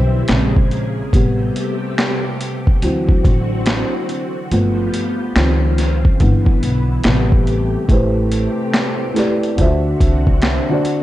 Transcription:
Already playing: upright bass B1, felt piano D3 E3 C4 B4 C5, string machine G3 C4 E4
0.28 upright bass A#1, string machine C#3 A#3 G#4, felt piano C#3 G#3 C4, finger snap, snare, closed hi-hat
0.56 kick
0.71 closed hi-hat
1.13 upright bass A1, string machine C3 A3 G4, felt piano C3 G3 B3, kick, closed hi-hat
1.56 closed hi-hat
1.98 finger snap, snare, closed hi-hat
2.41 closed hi-hat
2.67 kick
2.82 upright bass D2, string machine D3 C4 F#4, felt piano E3 F#3 C4, closed hi-hat
3.09 kick
3.25 upright bass A1, kick, closed hi-hat
3.66 finger snap, snare, closed hi-hat
4.09 closed hi-hat
4.51 upright bass G1, string machine F3 B3 G4, felt piano F3 A3 B3, closed hi-hat
4.94 closed hi-hat
5.35 upright bass C#2, string machine C#3 C4 F4, felt piano D#3 F3 C4, finger snap, snare, closed hi-hat
5.78 snare, closed hi-hat
6.05 kick
6.20 upright bass G1, felt piano D3 E3 B3, string machine E3 B3 E4, kick, closed hi-hat
6.46 kick
6.63 upright bass B1, closed hi-hat
7.04 upright bass A1, felt piano C3 G3 B3, string machine A3 G4, finger snap, snare, closed hi-hat
7.32 kick
7.47 closed hi-hat
7.88 upright bass A1, string machine C3 A3 G4, felt piano A3 E4 G4 B4, kick, closed hi-hat
7.93 felt piano C5
8.32 closed hi-hat
8.73 finger snap, snare, closed hi-hat
9.14 felt piano A3 E4 G4 B4, snare, closed hi-hat
9.19 felt piano D5
9.43 closed hi-hat
9.57 upright bass D2, felt piano D3 D4 F4 C5, string machine D3 C4 F#4, kick, closed hi-hat
9.61 felt piano E5
9.66 felt piano F#4
10.00 upright bass C2, kick, closed hi-hat
10.27 kick
10.42 finger snap, snare, closed hi-hat
10.69 felt piano D3 D4 F#4 C5
10.73 felt piano D5
10.85 closed hi-hat

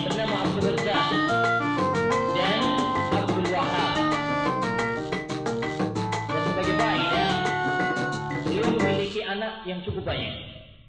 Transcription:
Already playing: upright bass D2, grand piano C3 C4 D4
0.10 high bongo, high conga, long guiro, maracas
0.27 upright bass A1, grand piano C3 C4 D4, high bongo, high conga, high timbale, claves, maracas
0.44 upright bass G1, high bongo, low bongo, high conga, low timbale, short guiro, maracas
0.61 grand piano A#2 A#3 A#4, high bongo, high conga, short guiro, maracas
0.77 high bongo, high timbale, long guiro, claves, maracas
0.94 grand piano D3 D4 F4, tenor saxophone D4, harmonica D5, high bongo, high conga, high timbale, maracas
1.10 tenor saxophone D#4, harmonica D#5, high bongo, high conga, low timbale, short guiro, maracas
1.27 upright bass A#1, grand piano A#2 A#3 A#4, tenor saxophone F4, harmonica F5, high conga, short guiro, maracas
1.43 high bongo, high conga, high timbale, long guiro, claves, maracas
1.60 grand piano D3 D4 F4, tenor saxophone D4, harmonica D5, high bongo, high conga, maracas
1.77 upright bass G1, tenor saxophone C4, harmonica C5, high bongo, low bongo, high conga, high timbale, low timbale, short guiro, maracas
1.94 grand piano A#2 A#3 A#4, tenor saxophone A#3, harmonica A#4, high bongo, high conga, high timbale, short guiro, maracas
2.10 grand piano A#2 A#3 A#4, tenor saxophone C4, harmonica C5, high bongo, high conga, high timbale, long guiro, claves, maracas
2.27 grand piano D3 D4 F4, high bongo, high conga, maracas
2.44 tenor saxophone D4, harmonica D5, high bongo, high conga, high timbale, low timbale, short guiro, claves, maracas
2.60 upright bass G2, grand piano D3 D4 F4, tenor saxophone C4, harmonica C5, high conga, high timbale, short guiro, maracas
2.78 high bongo, high conga, high timbale, long guiro, maracas
2.95 upright bass G2, grand piano D3 D4 F4, high bongo, high conga, claves, maracas
3.11 upright bass A2, low bongo, high conga, low timbale, short guiro, maracas
3.28 grand piano A2 A3 A4, low bongo, high conga, low timbale, short guiro, maracas
3.45 high bongo, high conga, high timbale, long guiro, claves, maracas
3.53 tenor saxophone C#4, harmonica C#5
3.61 grand piano C3 D#3 C4, tenor saxophone D4, harmonica D5, high bongo, high conga, high timbale, maracas
3.78 high bongo, high conga, low timbale, short guiro, maracas
3.95 upright bass D#2, grand piano A2 A3 A4, tenor saxophone D#4, harmonica D#5, high conga, short guiro, maracas
4.11 tenor saxophone D4, harmonica D5, high bongo, high conga, high timbale, long guiro, claves, maracas
4.28 grand piano C3 C4 D#4, high bongo, high conga, maracas
4.45 upright bass C2, tenor saxophone C4, harmonica C5, high bongo, low bongo, high conga, high timbale, low timbale, short guiro, maracas
4.62 grand piano A#2 A#3 A#4, tenor saxophone A#3, harmonica A#4, high bongo, high conga, high timbale, short guiro, maracas
4.79 grand piano A#2 A#3 A#4, high bongo, high timbale, long guiro, claves, maracas
4.95 grand piano D#3 D#4 G4, high bongo, high conga, maracas
5.12 high bongo, high conga, high timbale, low timbale, short guiro, claves, maracas
5.29 upright bass C2, grand piano D#3 D#4 G4, high timbale, short guiro, maracas
5.46 grand piano A#2 A#3 A#4, high bongo, high conga, long guiro, maracas
5.62 grand piano D#3 D#4 G4, high bongo, high conga, high timbale, claves, maracas
5.79 upright bass A1, high bongo, low bongo, high conga, low timbale, short guiro, maracas
5.95 grand piano A2 A3 A4, high bongo, high conga, short guiro, maracas
6.12 high bongo, high conga, high timbale, long guiro, claves, maracas
6.28 grand piano C3 D#3 C4, tenor saxophone D4, harmonica D5, high bongo, high conga, high timbale, maracas
6.46 high bongo, high conga, low timbale, short guiro, maracas
6.62 upright bass D#2, grand piano A2 A3 A4, tenor saxophone D#4, harmonica D#5, high conga, short guiro, maracas
6.79 high bongo, high conga, high timbale, long guiro, claves, maracas
6.96 grand piano C3 C4 D#4, tenor saxophone F4, harmonica F5, high bongo, high conga, maracas
7.12 upright bass D2, tenor saxophone G4, harmonica G5, high bongo, low bongo, high conga, high timbale, low timbale, short guiro, maracas
7.29 grand piano A2 A3 A4, tenor saxophone F#4, harmonica F#5, high bongo, high conga, high timbale, short guiro, maracas
7.45 grand piano A2 A3 A4, high bongo, high timbale, long guiro, claves, maracas
7.63 grand piano C3 C4 D4, high conga, maracas
7.68 high bongo
7.79 low bongo, high conga, high timbale, short guiro, claves, maracas
7.90 low bongo
7.96 upright bass D2, grand piano C3 C4 D4, high conga, high timbale, short guiro, maracas
8.01 low bongo
8.12 grand piano A2 A3 A4, high conga, long guiro, maracas
8.29 grand piano C3 C4 D4, high conga, claves, maracas
8.35 low bongo
8.46 upright bass G1, low bongo, high conga, low timbale, short guiro, maracas
8.57 low bongo
8.63 grand piano A#2 A#3 A#4, high conga, low timbale, short guiro, maracas
8.68 low bongo
8.79 upright bass G1, grand piano G3 D4 F4 G4 A#4 D5, tenor saxophone G3, harmonica G5, low bongo, low conga, low timbale, long guiro, claves, maracas

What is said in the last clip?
bernama Abdul Razzaq dan Abdul Wahab dan sebagai faedah, beliau memiliki anak yang cukup banyak.